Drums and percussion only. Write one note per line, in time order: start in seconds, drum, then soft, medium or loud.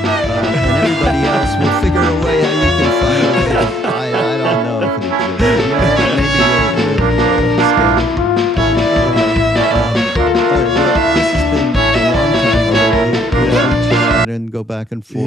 0.04 snare medium
0.24 kick medium
0.33 snare soft
0.43 snare medium
0.64 kick medium
0.64 snare soft
0.83 snare medium
1.03 kick medium
1.23 snare medium
1.43 kick medium
1.43 snare soft
1.63 snare medium
1.83 kick medium
2.02 snare loud
2.22 kick medium
2.22 snare soft
2.42 snare medium
2.62 kick medium
2.82 snare medium
3.02 kick medium
3.22 snare medium
3.41 kick medium
3.60 snare medium
5.01 snare soft
5.19 snare medium
5.40 kick medium
5.50 snare soft
5.58 snare medium
5.69 snare soft
5.79 kick medium
5.99 snare loud
6.09 snare medium
6.19 kick medium
6.39 snare medium
6.58 kick medium
6.78 snare loud
6.98 kick loud
7.09 snare soft
7.18 snare medium
7.28 snare soft
7.38 kick medium
7.38 snare soft
7.48 snare soft
7.58 snare loud
7.67 snare medium
7.77 kick medium
7.87 snare soft
7.97 snare loud
8.07 snare soft
8.17 kick medium
8.37 snare medium
8.57 kick medium
8.77 snare medium
8.96 kick medium
8.96 snare soft
9.16 snare medium
9.27 snare medium
9.36 kick medium
9.55 snare medium
9.65 snare soft
9.76 kick medium
9.95 snare loud
10.06 snare soft
10.15 kick medium
10.35 snare medium
10.55 kick medium
10.76 snare medium
10.86 snare medium
10.95 kick medium
11.16 snare medium
11.35 kick medium
11.35 snare soft
11.55 snare medium
11.75 kick medium
11.85 snare soft
11.95 snare medium
12.05 snare soft
12.14 kick medium
12.25 snare soft
12.34 snare medium
12.45 snare medium
12.54 kick medium
12.74 snare medium
12.93 kick medium
12.93 snare soft
13.13 snare loud
13.32 kick medium
13.43 snare soft
13.52 snare medium
13.62 snare soft
13.71 kick medium
13.91 snare loud
14.00 snare medium
14.11 kick medium